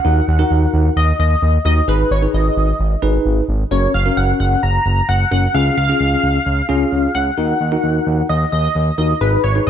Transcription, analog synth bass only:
0.05 D#2
0.28 D#2
0.51 D#2
0.73 D#2
0.96 D#2
1.19 D#2
1.42 D#2
1.65 D#2
1.88 G#1
2.11 G#1
2.34 G#1
2.57 G#1
2.79 G#1
3.02 G#1
3.25 G#1
3.48 G#1
3.71 F#1
3.94 F#1
4.17 F#1
4.40 F#1
4.63 F#1
4.86 F#1
5.09 F#1
5.32 F#1
5.54 C#2
5.77 C#2
6.00 C#2
6.23 C#2
6.46 C#2
6.69 C#2
6.92 C#2
7.15 C#2
7.38 D#2
7.61 D#2
7.83 D#2
8.06 D#2
8.29 D#2
8.52 D#2
8.75 D#2
8.98 D#2
9.21 G#1
9.44 G#1

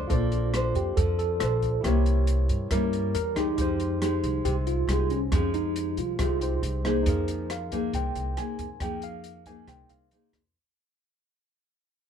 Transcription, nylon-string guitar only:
Already playing: D4 A4 C5
0.09 A#3
0.53 D4 A4 C5
0.97 F3
1.40 D4 A4 C5
1.84 C3 A#3 C#4 E4
2.70 G3 A#3 C#4 E4
3.35 G#3 D#4 G4
3.57 F3
4.01 G#3 D#4 G4
4.46 C3
4.89 G#3 D#4 G4
5.32 F3 G#3 D#4 G4
6.19 C3 G#3 D#4 G4
6.84 A#3 D#4 G#4
7.06 F3
7.72 A#3 D#4 G#4
7.94 C3
8.37 A#3 D#4 G#4
8.81 F3 A#3 D#4 G#4
9.47 A#3 D#4 G#4
9.68 C3
10.12 A#3 D#4 G#4

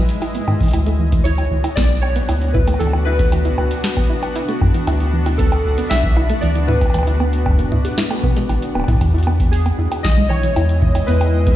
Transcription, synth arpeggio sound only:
0.22 E4
0.35 B3
0.48 D#3
0.61 E3
0.74 E4
0.86 A3
0.99 E3
1.12 E3
1.25 E4
1.51 E3
1.64 E4
1.77 B3
2.16 B3
2.29 E4
2.55 E4
2.68 A3
2.80 E3
2.93 E3
3.06 E4
3.32 E3
3.45 E4
3.58 B3
3.97 B3
4.10 E4
4.36 E4
4.49 A3
4.61 E3
4.74 E3
4.87 E4
5.13 E3
5.26 E4
5.39 B3
5.78 B3
5.91 E4
6.17 E4
6.30 A3
6.43 E3
6.55 E3
6.68 E4
6.94 E3
7.07 E4
7.20 B3
7.59 B3
7.72 E4
7.98 E4
8.11 A3
8.24 B3
8.37 G#3
8.49 E3
8.75 B3
8.88 E4
9.01 E3
9.14 E4
9.27 B3
9.66 B3
9.79 E4
10.05 E3
10.18 G#3
10.30 E3
10.43 E3
10.56 E4
10.82 E3
10.95 E4
11.08 B3
11.47 B3

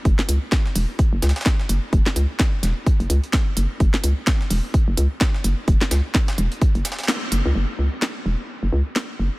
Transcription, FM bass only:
0.05 F#1
0.29 C#2
0.76 E1
1.13 F#1
1.22 C#2
1.69 F#1
1.93 F#1
2.16 C#2
2.63 E1
3.00 F#1
3.10 C#2
3.57 F#1
3.80 F#1
4.04 C#2
4.51 E1
4.88 F#1
4.97 C#2
5.44 F#1
5.68 F#1
5.91 C#2
6.38 E1
6.75 F#1
7.32 F#1
7.46 C#2
7.55 F#1
7.79 C#2
8.26 E1
8.63 F#1
8.72 C#2
9.19 F#1

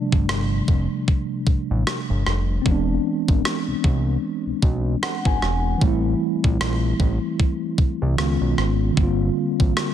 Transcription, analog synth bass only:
0.12 G1
0.29 G1
0.68 F1
1.47 A1
1.71 A1
2.10 G1
2.26 F1
2.66 E1
3.28 G#1
3.68 C2
3.84 C2
4.47 B1
4.63 B1
5.25 G#1
5.42 E1
5.82 A1
6.44 A#1
6.61 A#1
7.00 A1
7.78 C2
8.02 C2
8.18 C#2
8.41 B1
8.58 G#1
8.97 G1
9.60 A1

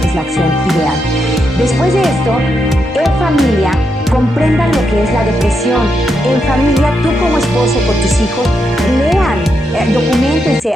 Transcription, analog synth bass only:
Already playing: C2
0.36 C2
0.71 D#2
1.04 A#1
1.37 C2
1.71 C2
2.05 C2
2.38 C2
3.05 C2
3.39 D#2
3.73 G#1
4.07 A#1
4.41 A#1
4.75 A#1
5.09 A#1
5.76 A#1
6.10 D2
6.43 G#1
6.77 A#1
7.10 A#1
7.43 A#1
7.76 A#1
8.45 A#1
8.78 D2
9.12 D2
9.46 D#2
9.80 D#2
10.13 D#2
10.46 D#2

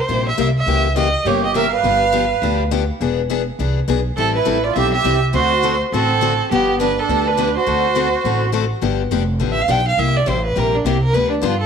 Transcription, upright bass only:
0.09 A#1
0.38 C2
0.67 C#2
1.25 G1
1.83 G1
2.42 D2
3.00 E1
3.59 C2
3.88 B1
4.17 A1
4.46 A1
4.76 B1
5.04 C2
5.34 D2
5.92 A1
6.51 G1
7.08 D2
7.67 D2
8.24 A1
8.82 G1
9.11 F1
9.40 A1
9.68 B1
9.97 C2
10.27 A1
10.56 A#1
10.85 C2
11.13 D2
11.43 G2

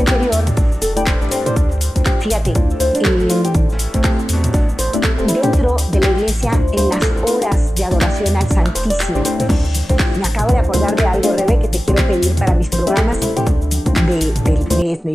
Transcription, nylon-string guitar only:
0.07 G4
0.57 D4
0.82 A4
0.96 D5
1.06 C5
1.21 G4
1.31 C4
1.46 C5
1.56 D4
1.96 C4
2.06 G4
2.55 D4
2.80 C5
2.95 D4
3.05 A4
3.20 A4
3.30 F4
3.45 G4
3.54 D4
3.94 C4
4.04 G4
4.54 D4
4.79 C5
4.94 D4
5.03 A4
5.18 A4
5.28 E4
5.43 G4
5.53 D4
5.93 C4
6.03 G4
6.52 D4
6.77 C5
6.92 D4
7.02 A4
7.16 A4
7.27 F4
7.41 G4
7.52 D4
7.91 C4
8.01 G4
8.50 D4
8.75 C5
8.90 D5
9.00 G4
9.15 C4
9.25 C4
9.40 C4
9.50 D4
9.89 C4
9.99 G4
10.49 D4
10.74 C5
10.89 D4
10.98 A4
11.14 A4
11.23 F4
11.38 G4
11.48 D4
11.88 C4
11.98 G4
12.47 D4
12.72 C5
12.87 D4
12.97 A4
13.12 A4
13.22 E4
13.36 G4
13.47 D4
13.86 C4
13.96 G4
14.45 D4
14.70 C5

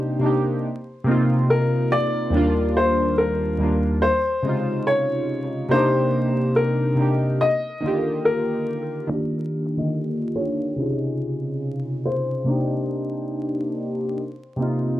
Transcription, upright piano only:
Already playing: C5
1.50 A#4
1.92 D5
2.77 C5
3.18 A#4
4.02 C5
4.87 C#5
5.71 C5
6.56 A#4
7.41 D#5
8.25 A#4
9.09 D5
9.78 D#5
10.36 C#5
12.06 C5

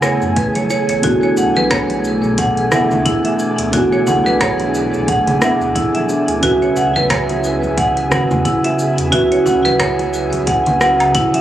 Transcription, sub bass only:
0.02 E1
0.22 F#2
0.89 A1
1.04 B1
1.37 B1
1.56 B1
2.24 B1
2.72 F#1
2.92 D2
3.59 D2
3.73 B1
4.07 B1
4.26 B1
4.93 B1
5.42 F#1
5.61 D2
6.28 D2
6.43 C#2
6.76 C#2
6.96 C#2
7.63 C#2
8.11 G#1
8.30 E2
8.98 E2
9.12 C#2
9.46 C#2
9.65 C#2
10.33 C#2
11.34 G#1

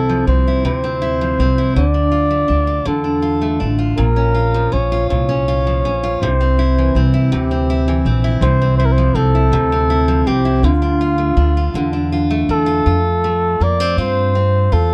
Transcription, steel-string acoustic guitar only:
Already playing: C3 C4 E4
0.09 F3
0.27 C4
0.48 E4
0.65 C3
0.84 C4
1.02 E4
1.21 F3
1.40 C4
1.58 E4
1.76 D3
1.94 D4
2.12 F4
2.31 A3
2.48 D4
2.67 F4
2.85 D3
3.04 D4
3.22 F4
3.41 A3
3.60 D4
3.79 F4
3.98 A#2
4.16 C#4
4.34 F4
4.54 F3
4.72 C#4
4.92 F4
5.10 A#2
5.29 C#4
5.48 F4
5.67 F3
5.85 C#4
6.03 F4
6.23 C3
6.41 C4
6.59 E4
6.78 E3
6.96 C4
7.14 E4
7.32 C3
7.51 C4
7.70 E4
7.88 E3
8.06 C4
8.24 E4
8.42 C3
8.62 C4
8.80 E4
8.98 F3
9.15 C4
9.35 E4
9.53 C3
9.72 C4
9.90 E4
10.08 F3
10.27 C4
10.45 E4
10.64 D3
10.82 D4
11.01 F4
11.18 A3
11.37 D4
11.57 F4
11.75 D3
11.93 D4
12.12 F4
12.30 A3
12.49 D4
12.66 F4
12.86 F4
13.24 A3
13.61 A#3
13.80 C4
13.98 F4
14.35 C4
14.72 F4

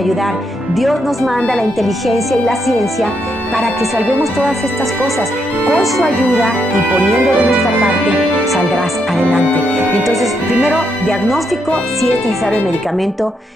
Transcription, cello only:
0.08 B3
0.30 D4
0.51 C4
1.80 B3
2.22 C4
2.44 D4
2.85 E4
3.06 F#4
3.48 G4
3.69 F#4
3.89 G4
4.10 A4
4.28 G4
4.69 A4
4.91 G4
5.10 A4
5.31 B4
5.51 A4
5.92 F#4
6.12 G4
6.32 B4
6.53 A4
6.72 B4
7.13 C5
7.32 D5
7.51 B4
7.70 C5
7.89 B4
8.11 G4
8.31 A4
9.13 C4
9.53 D4
9.75 D#4
10.18 F4
10.40 G4
11.71 C3
12.13 A2
12.34 G2
12.56 C3
12.75 A2

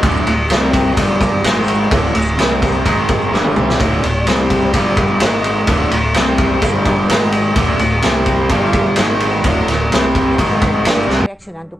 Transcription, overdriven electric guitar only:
0.03 D2 A2 D3
0.27 D2 A2
0.51 C3 G3 C4
0.97 G2 D3 G3
1.44 G#2 D#3 G#3
1.91 D2 A2 D3
2.14 D2 A2
2.38 C3 G3 C4
2.84 G#2 D#3 G#3
3.31 G2 D3 G3
3.54 C3 G3 C4
3.78 D2 A2 D3
4.02 D2 A2
4.25 C3 G3 C4
4.72 G2 D3 G3
5.20 G#2 D#3 G#3
5.66 D2 A2 D3
5.91 D2 A2
6.13 C3 G3 C4
6.61 G2 D3 G3
7.09 G#2 D#3 G#3
7.55 D2 A2 D3
7.80 D2 A2
8.02 C3 G3 C4
8.50 G2 D3 G3
8.96 G#2 D#3 G#3
9.44 D2 A2 D3
9.69 D2 A2
9.91 C3 G3 C4
10.38 G#2 D#3 G#3
10.85 G2 D3 G3
11.07 C3 G3 C4

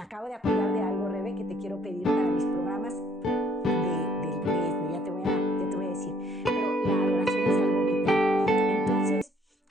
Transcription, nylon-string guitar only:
0.44 G3 B3 D4
0.48 A4
2.04 G3 B3 D4 A4
3.25 B3 D4 A4
3.65 G3 B3 D4 A4
4.45 G3 B3 D4 A4
5.25 G3 B3 D4 A4
6.45 B3 D4 A4
6.85 G3 B3 D4 A4
7.46 G3 B3 D4 A4
8.05 G3 B3 D4 A4
8.46 G3 B3 D4 A4
8.86 G3 B3 D4 A4

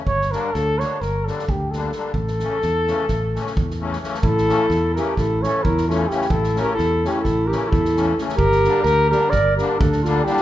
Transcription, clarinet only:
4.23 E4
4.97 G4
5.18 E4
5.44 A4
5.64 E4
5.88 F4
6.08 E4
6.30 E4
6.61 G4
6.75 E4
7.07 E4
7.22 E4
7.48 G4
7.68 E4
8.37 G4
8.83 G4
9.11 G4
9.31 A#4
9.56 G4
9.79 D4
10.03 F4
10.25 E4

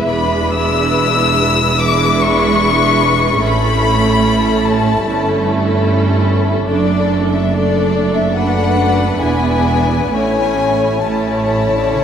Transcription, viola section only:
0.11 G#3 D4
1.80 G#3 D4
3.41 A3 C#4
5.05 A3 C#4
6.68 A3 D4
7.51 A3 D4
8.35 A3 D4
9.22 B3 D4
10.12 A3 C#4
11.03 A3 C#4

